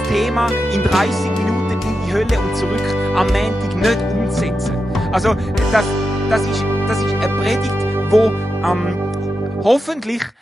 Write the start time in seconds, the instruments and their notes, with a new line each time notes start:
Already playing: fingered electric bass D2, grand piano D3 D4 F#4 A4, tonewheel organ A3 D4 F#4, saxophone section F#4 A4 C5
0.04 ride
0.48 saxophone section B4, ride
0.91 fingered electric bass F#2, grand piano D4 F#4 B4, saxophone section D4 F#4 A4, snare, ride
1.36 ride
1.82 fingered electric bass F#1, saxophone section A4, ride
2.29 fingered electric bass G1, grand piano G2 D4 G4 A4, tonewheel organ B3 D4 G4, saxophone section D4 G4 B4, kick, ride
2.37 grand piano B4
2.78 ride
3.28 kick, ride
3.81 fingered electric bass B1, grand piano D4 G4 D5, snare
4.37 grand piano D5, high tom
4.66 mid tom
4.95 fingered electric bass F#1, grand piano A5, mid tom
5.26 floor tom
5.54 fingered electric bass G1, grand piano G3 B3, tonewheel organ B3, saxophone section G4, kick, crash
5.58 grand piano G2 D4 B4, tonewheel organ D3 G3 G4
7.48 cross-stick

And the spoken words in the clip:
Thema in 30 Minuten in die Hölle und zurück am Montag nicht umzusetzen. Also, das, das ist, das ist eine Predigt, wo ähm, hoffentlich